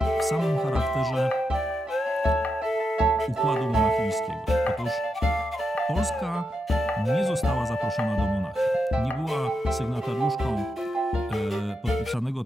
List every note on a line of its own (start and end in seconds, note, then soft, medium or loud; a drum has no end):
0.00 0.37 E4 medium
0.00 0.38 G4 medium
0.00 0.37 C5 medium
0.00 0.36 E5 medium
0.00 0.38 G5 medium
0.00 bombo low medium
0.04 0.42 A4 medium
0.04 0.42 E5 medium
0.20 bombo rim soft
0.38 0.57 E4 medium
0.38 0.79 G4 medium
0.38 0.56 C5 medium
0.38 0.79 D5 medium
0.38 0.57 E5 soft
0.38 0.55 G5 medium
0.56 0.74 E4 soft
0.56 0.74 C5 soft
0.56 0.75 G5 soft
0.75 1.12 E4 medium
0.75 1.13 G4 medium
0.75 1.12 C5 medium
0.75 1.11 E5 medium
0.75 1.16 E5 medium
0.75 1.13 G5 medium
0.75 1.16 C6 medium
0.75 bombo low medium
0.95 bombo rim soft
1.12 1.31 E4 medium
1.12 1.30 C5 medium
1.12 1.51 C5 medium
1.12 1.31 E5 medium
1.12 1.29 G5 medium
1.12 1.51 G5 medium
1.30 1.49 E4 soft
1.30 1.49 C5 soft
1.30 1.49 G5 medium
1.30 bombo rim soft
1.50 1.87 E4 medium
1.50 1.88 G4 medium
1.50 1.87 C5 medium
1.50 1.86 D5 medium
1.50 1.86 E5 medium
1.50 1.87 G5 medium
1.50 1.86 G5 medium
1.50 bombo low medium
1.70 bombo rim soft
1.87 2.06 E4 medium
1.87 2.05 C5 medium
1.87 2.65 C#5 medium
1.87 2.06 E5 medium
1.87 2.05 G5 medium
1.87 2.63 A5 medium
2.06 2.24 E4 soft
2.06 2.25 C5 soft
2.06 2.25 G5 medium
2.24 2.60 E4 medium
2.24 2.61 A4 medium
2.24 2.62 C#5 medium
2.24 2.60 E5 medium
2.24 2.61 A5 medium
2.24 bombo low medium
2.45 bombo rim medium
2.61 2.80 E4 medium
2.61 2.79 A4 medium
2.61 3.19 A4 medium
2.61 2.81 E5 medium
2.61 3.17 E5 medium
2.61 2.78 A5 medium
2.80 2.98 E4 soft
2.80 2.98 A4 soft
2.80 2.98 A5 soft
2.98 3.36 E4 medium
2.98 3.36 A4 medium
2.98 3.36 C#5 medium
2.98 3.35 E5 medium
2.98 3.36 A5 medium
2.98 bombo low medium
3.18 3.25 A4 medium
3.18 3.24 E5 medium
3.18 bombo rim soft
3.36 3.55 E4 medium
3.36 3.71 G4 medium
3.36 3.54 A4 medium
3.36 3.72 C#5 medium
3.36 3.55 E5 medium
3.36 3.53 A5 medium
3.55 3.73 E4 soft
3.55 3.73 A4 soft
3.55 3.73 A5 soft
3.55 bombo rim soft
3.73 4.10 E4 medium
3.73 4.11 A4 medium
3.73 4.26 A4 medium
3.73 4.11 C#5 medium
3.73 4.09 E5 medium
3.73 4.26 E5 medium
3.73 4.11 A5 medium
3.73 bombo low medium
4.11 4.30 E4 medium
4.11 4.29 A4 medium
4.11 4.29 E5 medium
4.11 4.28 A5 medium
4.29 4.46 E4 soft
4.29 4.46 A4 soft
4.29 4.47 A5 medium
4.47 4.83 A4 medium
4.47 4.76 C5 loud
4.47 4.84 D5 medium
4.47 4.84 F5 medium
4.47 4.77 F5 medium
4.47 bombo low medium
4.67 bombo rim medium
4.77 4.86 F5 medium
4.77 4.86 C6 medium
4.84 5.03 A4 medium
4.84 5.13 D5 medium
4.84 5.04 D5 medium
4.84 5.02 F5 medium
4.84 5.15 A5 medium
5.04 5.21 D5 soft
5.04 5.22 F5 medium
5.14 5.22 G5 medium
5.14 5.23 D6 medium
5.21 5.57 A4 medium
5.21 5.58 D5 medium
5.21 5.51 F5 loud
5.21 5.59 F5 medium
5.21 5.56 D6 medium
5.21 bombo low medium
5.41 bombo rim soft
5.51 5.59 F5 medium
5.51 5.61 C6 medium
5.57 5.78 A4 medium
5.57 5.94 D5 medium
5.57 5.78 D5 medium
5.57 5.78 F5 medium
5.57 5.96 A5 medium
5.78 5.96 D5 soft
5.78 5.96 F5 medium
5.78 bombo rim medium
5.95 6.32 A4 medium
5.95 6.30 D5 medium
5.95 6.33 D5 medium
5.95 6.34 F5 medium
5.95 6.31 A5 medium
5.95 bombo low medium
6.14 bombo rim soft
6.33 6.52 A4 medium
6.33 6.52 D5 medium
6.33 6.51 F5 medium
6.52 6.69 D5 soft
6.52 6.70 F5 medium
6.68 7.06 A4 medium
6.68 7.04 D5 medium
6.68 7.07 D5 medium
6.68 7.07 F5 medium
6.68 7.05 A5 medium
6.68 bombo rim soft
6.68 bombo low medium
6.89 bombo rim medium
7.05 7.26 A4 medium
7.05 7.40 C5 medium
7.05 7.26 D5 medium
7.05 7.24 F5 medium
7.05 7.42 G5 medium
7.26 7.42 D5 soft
7.26 7.43 F5 medium
7.43 7.78 A4 medium
7.43 8.51 D5 medium
7.43 7.79 D5 medium
7.43 7.80 F5 medium
7.43 8.52 A5 medium
7.43 bombo rim soft
7.43 bombo low medium
7.79 7.99 A4 medium
7.79 7.98 D5 medium
7.79 7.96 F5 medium
7.97 8.17 D5 soft
7.97 8.17 F5 soft
7.97 bombo rim medium
8.18 8.54 A4 medium
8.18 8.54 D5 medium
8.18 8.55 F5 medium
8.18 bombo low medium
8.55 8.74 A4 medium
8.55 9.05 C5 loud
8.55 8.74 D5 medium
8.55 8.73 F5 medium
8.74 8.92 D5 soft
8.74 8.92 F5 medium
8.91 9.28 E4 medium
8.91 9.29 G4 medium
8.91 9.29 C5 medium
8.91 9.28 E5 medium
8.91 9.29 G5 medium
8.91 bombo low medium
9.11 bombo rim medium
9.28 9.46 E4 medium
9.28 9.91 A4 medium
9.28 9.46 C5 medium
9.28 9.47 E5 medium
9.28 9.45 G5 medium
9.46 9.65 E4 soft
9.46 9.65 C5 soft
9.46 9.65 G5 soft
9.65 10.01 E4 medium
9.65 10.03 G4 medium
9.65 10.02 C5 medium
9.65 10.00 E5 medium
9.65 10.02 G5 medium
9.65 bombo low medium
9.84 bombo rim soft
9.95 10.03 A4 medium
10.02 10.21 E4 medium
10.02 10.37 G4 medium
10.02 10.20 C5 medium
10.02 10.21 E5 medium
10.02 10.19 G5 medium
10.20 10.38 E4 soft
10.20 10.38 C5 soft
10.20 10.39 G5 medium
10.38 10.76 E4 medium
10.38 10.58 G4 medium
10.38 10.76 G4 medium
10.38 10.76 C5 medium
10.38 10.75 E5 medium
10.38 10.77 G5 medium
10.38 bombo rim soft
10.38 bombo low medium
10.56 10.75 E4 medium
10.75 10.95 E4 soft
10.75 11.33 F4 medium
10.75 10.94 C5 medium
10.75 10.95 E5 medium
10.75 10.94 G5 medium
10.95 11.13 E4 soft
10.95 11.14 C5 soft
10.95 11.13 G5 medium
11.13 11.50 A#4 medium
11.13 11.51 D5 medium
11.13 11.51 F5 medium
11.13 bombo low medium
11.31 11.50 A4 medium
11.31 bombo rim soft
11.50 11.58 G4 medium
11.50 11.69 A#4 medium
11.50 11.69 D5 medium
11.50 11.68 F5 medium
11.69 11.86 D5 soft
11.69 11.87 F5 soft
11.86 12.04 A4 medium
11.86 12.14 A#4 medium
11.86 12.14 D5 medium
11.86 12.14 F5 medium
11.86 bombo low medium
12.05 12.14 A#4 medium
12.05 bombo rim soft